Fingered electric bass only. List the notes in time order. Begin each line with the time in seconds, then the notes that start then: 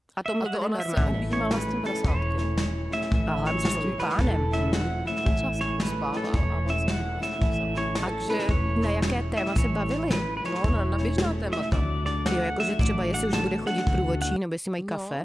0.97 A1
2.05 E1
3.12 A1
4.19 E1
5.27 A1
6.34 E1
7.42 A1
8.49 E1
9.56 A1
10.64 E1
11.72 D2
12.79 A1
13.87 D2